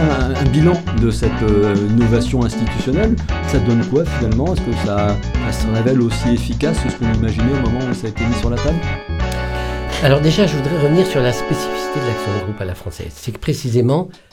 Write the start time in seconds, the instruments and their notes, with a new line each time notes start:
Already playing: fingered electric bass D2, clean electric guitar D4
0.09 clean electric guitar G#3, horn section F#4 G#4 C#5, muted clean electric guitar stroke, closed hi-hat
0.20 fingered electric bass E2, muted clean electric guitar stroke, kick, closed hi-hat
0.35 horn section F#4 G#4 C#5, muted clean electric guitar stroke, closed hi-hat
0.46 clean electric guitar F#3, tonewheel organ G#3 C#4 D4 F#4, kick, closed hi-hat
0.60 fingered electric bass E2, clean electric guitar D4 G#4 C#5 F#5, closed hi-hat
0.73 snare
0.86 fingered electric bass F#2, clean electric guitar E3 D4 G#4 C#5 F#5, closed hi-hat
0.98 fingered electric bass A1, clean electric guitar G#3, muted clean electric guitar stroke, kick, closed hi-hat
1.11 fingered electric bass A#1, muted clean electric guitar stroke, closed hi-hat
1.23 fingered electric bass B1, tonewheel organ A3 C#4 D4 E4, clean electric guitar B3 D4 A4 C#5 F#5, kick, closed hi-hat
1.30 tonewheel organ F#4
1.37 muted clean electric guitar stroke, closed hi-hat
1.48 clean electric guitar A3, muted clean electric guitar stroke, kick, closed hi-hat
1.63 clean electric guitar D4 A4 C#5 F#5, closed hi-hat
1.75 clean electric guitar A3, snare
1.89 muted clean electric guitar stroke, closed hi-hat
2.00 fingered electric bass A1, clean electric guitar D4 A4 C#5 F#5, muted clean electric guitar stroke, open hi-hat
2.15 clean electric guitar B3, muted clean electric guitar stroke, closed hi-hat
2.25 fingered electric bass B1, muted clean electric guitar stroke, closed hi-hat
2.41 muted clean electric guitar stroke, closed hi-hat
2.52 tonewheel organ A3 C#4 D4 F#4, clean electric guitar A3, closed hi-hat
2.66 fingered electric bass B1, clean electric guitar D4 A4 C#5 F#5, kick, closed hi-hat
2.79 muted clean electric guitar stroke, snare
2.92 fingered electric bass D2, clean electric guitar F#3 D4 A4 C#5 F#5, closed hi-hat
3.03 fingered electric bass D2, clean electric guitar F#3, muted clean electric guitar stroke, kick, closed hi-hat
3.17 fingered electric bass D#2, muted clean electric guitar stroke, closed hi-hat
3.28 fingered electric bass E2, clean electric guitar E3 D4 G#4 C#5 F#5, tonewheel organ G#3 C#4 D4 F#4, kick, closed hi-hat
3.43 muted clean electric guitar stroke, closed hi-hat
3.55 clean electric guitar F#3, muted clean electric guitar stroke, kick, closed hi-hat
3.69 clean electric guitar D4 G#4 C#5 F#5, snare, closed hi-hat
3.81 clean electric guitar F#3, muted clean electric guitar stroke, snare
3.96 muted clean electric guitar stroke, closed hi-hat
4.06 fingered electric bass D2, clean electric guitar D4 G#4 C#5 F#5, muted clean electric guitar stroke, open hi-hat
4.21 clean electric guitar G#3, muted clean electric guitar stroke, closed hi-hat
4.32 fingered electric bass E2, muted clean electric guitar stroke, kick, closed hi-hat
4.46 muted clean electric guitar stroke, closed hi-hat
4.57 clean electric guitar F#3, tonewheel organ G#3 C#4 D4 F#4, kick, closed hi-hat
4.72 fingered electric bass E2, clean electric guitar D4 G#4 C#5 F#5, closed hi-hat
4.83 muted clean electric guitar stroke, snare
4.97 fingered electric bass F#2, clean electric guitar E3 D4 G#4 C#5 F#5, tonewheel organ G#4 D5, closed hi-hat
5.08 fingered electric bass A1, clean electric guitar G#3, tonewheel organ F#4 B4, muted clean electric guitar stroke, closed hi-hat
5.23 fingered electric bass A#1, tonewheel organ D4 G#4, muted clean electric guitar stroke, closed hi-hat
5.34 fingered electric bass B1, tonewheel organ A3 C#4 D4 F#4, clean electric guitar B3 D4 A4 C#5 F#5, kick, closed hi-hat
5.49 muted clean electric guitar stroke, closed hi-hat
5.60 clean electric guitar A3, muted clean electric guitar stroke, kick, closed hi-hat
5.74 clean electric guitar D4 A4 C#5 F#5, snare, closed hi-hat
5.86 clean electric guitar A3, snare
6.00 muted clean electric guitar stroke, closed hi-hat
6.11 fingered electric bass A1, clean electric guitar D4 A4 C#5 F#5, muted clean electric guitar stroke, open hi-hat
6.25 clean electric guitar B3, muted clean electric guitar stroke, closed hi-hat
6.37 fingered electric bass B1, muted clean electric guitar stroke, closed hi-hat
6.51 muted clean electric guitar stroke, closed hi-hat
6.62 tonewheel organ A3 C#4 D4 F#4, clean electric guitar A3, closed hi-hat
6.77 fingered electric bass B1, clean electric guitar D4 A4 C#5 F#5, kick, closed hi-hat
6.88 muted clean electric guitar stroke, snare
7.02 fingered electric bass D2, clean electric guitar F#3 D4 A4 C#5 F#5, closed hi-hat
7.14 fingered electric bass D2, clean electric guitar F#3, kick, closed hi-hat
7.28 fingered electric bass D#2, muted clean electric guitar stroke, closed hi-hat
7.38 fingered electric bass E1, clean electric guitar E3 D4 G#4 C#5 F#5, tonewheel organ G3 C#4 D4 F#4, kick, closed hi-hat
7.46 tonewheel organ G#3
7.54 muted clean electric guitar stroke, closed hi-hat
7.65 clean electric guitar F#3, kick, closed hi-hat
7.80 clean electric guitar D4 G#4 C#5 F#5, snare, closed hi-hat
7.91 clean electric guitar F#3, muted clean electric guitar stroke, snare
8.05 muted clean electric guitar stroke, closed hi-hat
8.16 fingered electric bass E1, clean electric guitar D4 G#4 C#5 F#5, muted clean electric guitar stroke, open hi-hat
8.31 clean electric guitar G#3, horn section F#4 G#4 C#5, muted clean electric guitar stroke, closed hi-hat
8.42 fingered electric bass F#1, muted clean electric guitar stroke, kick, closed hi-hat
8.56 horn section G#4 B4 D5, muted clean electric guitar stroke, closed hi-hat
8.68 clean electric guitar F#3, tonewheel organ G#3 C#4 D4 G#4, kick, closed hi-hat
8.82 fingered electric bass F#1, clean electric guitar D4 G#4 C#5 F#5, closed hi-hat
8.94 tonewheel organ G#4 D5, muted clean electric guitar stroke
9.09 fingered electric bass E2, clean electric guitar E3, tonewheel organ G#4 C#5
9.19 fingered electric bass B1, clean electric guitar F#3 D4 A4 C#5, horn section A3 F#4 C#5, tonewheel organ A3 C#4 D4 F#4, kick, crash
9.24 clean electric guitar F#5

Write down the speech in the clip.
un, bilan de cette euh, innovation institutionnelle. Ça donne quoi finalement? Est-ce que ça, ça se révèle aussi efficace que ce qu'on imaginait au moment où ça a été mis sur la table? Alors déjà, je voudrais revenir sur la spécificité de l'action de groupe à la française. C'est que précisément,